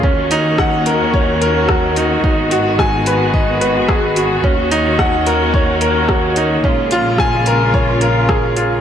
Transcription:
<<
  \new Staff \with { instrumentName = "Grand piano" } { \time 4/4 \key ees \minor \tempo 4 = 109 des'8 ees'8 ges''8 bes'8 des''8 bes'8 ges'8 ees'8 | ees'8 ges'8 aes''8 ces''8 ees''8 ces''8 aes'8 ges'8 | des'8 ees'8 ges''8 bes'8 des''8 bes'8 ges'8 ees'8 | des'8 f'8 aes''8 bes'8 des''8 bes'8 aes'8 f'8 | }
  \new Staff \with { instrumentName = "String section" } { \time 4/4 \key ees \minor << { <ees ges'>1~ | <ees ges'>1~ | <ees ges'>1 | <des f'>1 | } \\ { <bes des'>1 | <aes ces'>1 | <bes des'>1 | aes1 | } >> }
  \new Staff \with { instrumentName = "Double bass section" } { \clef bass \time 4/4 \key ees \minor ees,1 | aes,,1 | ees,1 | bes,,1 | }
  \new DrumStaff \with { instrumentName = "Drums" } \drummode { \time 4/4 bd8 hh8 <bd ss>8 hh8 bd8 hh8 <bd ss>8 hh8 | bd8 hh8 <bd ss>8 hh8 bd8 hh8 <bd ss>8 hh8 | bd8 hh8 <bd ss>8 hh8 bd8 hh8 <bd ss>8 hh8 | bd8 hh8 <bd ss>8 hh8 bd8 hh8 <bd ss>8 hh8 | }
>>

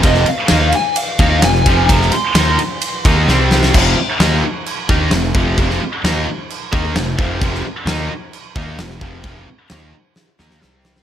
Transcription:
<<
  \new Staff \with { instrumentName = "Lead electric guitar" } { \time 4/4 \key f \minor \tempo 4 = 130 ees''8 f''4 aes''8 f''4 aes''4 | bes''8 c'''4 r2 r8 | r1 | r1 |
r1 | r1 | }
  \new Staff \with { instrumentName = "Distorted electric guitar" } { \clef bass \time 4/4 \key f \minor <f, c f>8 r8 <ees bes ees'>8 r4 <ees bes ees'>8 <f, c>8 <f, c f>8 | <f, c f>8 r8 <ees bes ees'>8 r4 <ees bes ees'>8 <c g c'>4 | <f, c f>8 r8 <ees bes ees'>8 r4 <ees bes ees'>8 <f, c>8 <f, c f>8 | <f, c f>8 r8 <ees bes ees'>8 r4 <ees bes ees'>8 <f, c>8 <f, c f>8 |
<f, c f>8 r8 <ees bes ees'>8 r4 <ees bes ees'>8 <f, c>8 <f, c f>8 | <f, c f>8 r8 <ees bes ees'>8 r4 <ees bes ees'>8 <c g c'>4 | }
  \new Staff \with { instrumentName = "Picked electric bass" } { \clef bass \time 4/4 \key f \minor f,,8 r8 ees,8 r4 ees,8 f,,8 f,,8 | f,,8 r8 ees,8 r4 ees,8 c,4 | f,,8 r8 ees,8 r4 ees,8 f,,8 f,,8 | f,,8 r8 ees,8 r4 ees,8 f,,8 f,,8 |
f,,8 r8 ees,8 r4 ees,8 f,,8 f,,8 | f,,8 r8 ees,8 r4 ees,8 c,4 | }
  \new DrumStaff \with { instrumentName = "Drums" } \drummode { \time 4/4 <bd cymr>16 sn16 cymr8 <cymr sn>8 cymr8 cymr8 <bd cymr>8 <cymr sn>16 sn16 <bd cymr>8 | <bd cymr>16 sn16 cymr8 <cymr sn>8 cymr8 cymr8 <bd cymr>8 sn8 sn16 sn16 | <cymc bd>4 <cymc sn>4 cymc8 bd8 <cymc sn>16 sn16 bd8 | <cymc bd>16 sn8. <cymc sn>4 cymc8 bd8 <cymc sn>8 bd8 |
<cymc bd>16 sn8. <cymc sn>4 cymc8 bd8 <cymc sn>16 sn16 bd8 | <cymc bd>4 <cymc sn>4 sn8 sn16 sn16 sn8 sn16 sn16 | }
>>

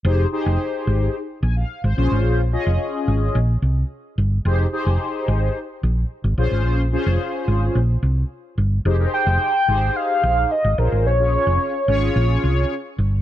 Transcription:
<<
  \new Staff \with { instrumentName = "Soft synth lead" } { \time 4/4 \key f \minor \tempo 4 = 109 r1 | r1 | r1 | r1 |
r8 g''4. f''4 ees''8 bes'8 | des''2. r4 | }
  \new Staff \with { instrumentName = "Analog polysynth" } { \time 4/4 \key f \minor << { r2 r8 aes''16 f''8 c''8 r16 | r1 | r1 | r1 |
r1 | r1 | } \\ { <ees' g' aes' c''>8 <ees' g' aes' c''>4. r4. <des' f' aes' c''>8~ | <des' f' aes' c''>16 r16 <des' f' aes' ees''>4. r2 | <ees' g' aes' c''>8 <ees' g' aes' c''>4. r4. <des' f' aes' c''>8~ | <des' f' aes' c''>16 r16 <des' f' aes' c''>4. r2 |
<ees' g' aes' c''>16 <ees' g' aes' bes' c''>4 r16 <ees' g' aes' c''>4. r8 <des' f' aes' c''>8 | r16 <des' f' aes' des''>4 r16 <des' f' aes' des''>4. r4 | } >> }
  \new Staff \with { instrumentName = "Fingered electric bass" } { \clef bass \time 4/4 \key f \minor f,,8 r16 f,,16 r8 aes,,8 r8 bes,,8 r16 aes,,16 bes,,16 aes,,16 | bes,,8. f,,16 r8 aes,,8 bes,,8 c,8 r8 g,,8 | f,,8 r16 f,,16 r8 aes,,8 r8 bes,,8 r16 aes,,16 bes,,16 aes,,16 | bes,,8. f,,16 r8 aes,,8 bes,,8 c,8 r8 g,,8 |
f,,8 r16 f,,16 r8 aes,,8 r8 bes,,8 r16 aes,,16 bes,,16 aes,,16 | bes,,8. f,,16 r8 aes,,8 bes,,8 c,8 r8 g,,8 | }
>>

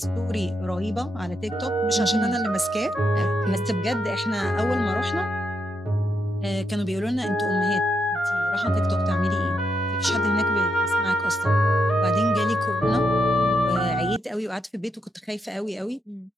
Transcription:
<<
  \new Staff \with { instrumentName = "Oboe" } { \time 6/8 \key fis \major \tempo 4. = 43 r4. fis''4 dis''8 | cis''8 b'8 ais'8 gis'4. | r4. gis''4 eis''8 | dis''8 cis''8 b'8 ais'4. |
cis''8 dis''8 cis''8 d''4 fis''8 | }
  \new Staff \with { instrumentName = "Harp" } { \time 6/8 \key fis \major <fis, bes bes'>4. <dis' ais'>4. | <gis, dis' gis'>4. <fis, fis' gis'>4. | gis,4. <dis' gis'>4. | fis,4. <eis' gis'>4. |
<gis, dis' ais'>4. <b,, e' a'>4. | }
>>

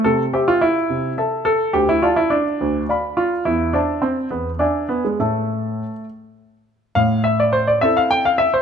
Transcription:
\new Staff \with { instrumentName = "Grand piano" } { \time 6/8 \key a \minor \tempo 4. = 70 << { c8 <c'' e'' g''>4 c8 <a' e'' a''>4 | d,8 <d'' f'' a''>4 d,8 <d'' f'' b''>4 | e,8 <c'' e'' a''>4 e,8 <d'' e'' gis''>4 | <a, e'' a''>4. r4. |
a,4. <c' e' a'>4. | } \\ { a'8 g'16 f'16 e'4. a'8 | g'16 e'16 f'16 e'16 d'4. f'8 | e'8 d'8 c'8 b8 d'8 b16 gis16 | a4. r4. |
f''8 e''16 d''16 c''16 d''16 e''16 f''16 g''16 f''16 e''16 c''16 | } >> }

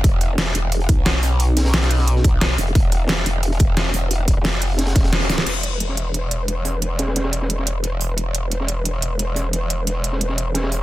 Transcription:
<<
  \new Staff \with { instrumentName = "Wobble bass" } { \clef bass \time 4/4 \key c \major \tempo 4 = 177 e,,4. e,,4 b,,4.~ | b,,2~ b,,8 b,,4 e,,8 | e,,4. e,,4 e,,4 e,,8~ | e,,4 f,,4. e,,4. |
e,,1~ | e,,1~ | e,,1~ | e,,1 | }
  \new DrumStaff \with { instrumentName = "Drums" } \drummode { \time 4/4 <hh bd>8 hh8 <hh sn>16 sn16 hh8 hh16 hh16 <hh bd>8 <hh sn>8 <hh hho sn>8 | hh8 <hh sn>16 <hh sn>16 <hh sn>16 <hh sn>16 <hh hho>16 sn16 hh16 sn16 <hh bd>8 <hh sn>8 <hh hho>16 hh16 | <hh bd>8 hh8 <hh sn>16 sn16 hh8 hh16 hh16 <hh bd>8 <hh sn>8 <hh hho sn>8 | hh8 <hh bd>8 <hh sn>16 hh16 <hh hho>8 <hh sn>16 <hh sn>16 <hh bd sn>16 <hh sn>16 <hh sn>16 <hh sn>16 <hh hho sn>16 <hh sn>16 |
<cymc hh>8 hh8 hh16 sn16 hh8 hh16 hh16 hh8 hh8 <hh hho sn>8 | hh8 <hh sn>16 <hh sn>16 <hh sn>16 <hh sn>16 <hh hho>16 sn16 hh16 sn16 hh8 hh16 hh16 <hh hho>16 hh16 | hh8 hh8 hh16 sn16 hh8 hh16 hh16 hh8 hh8 <hh hho sn>8 | hh8 hh8 hh16 hh16 <hh hho>16 sn16 hh16 sn16 hh8 <hh sn>16 <hh sn>16 <hh hho>8 | }
>>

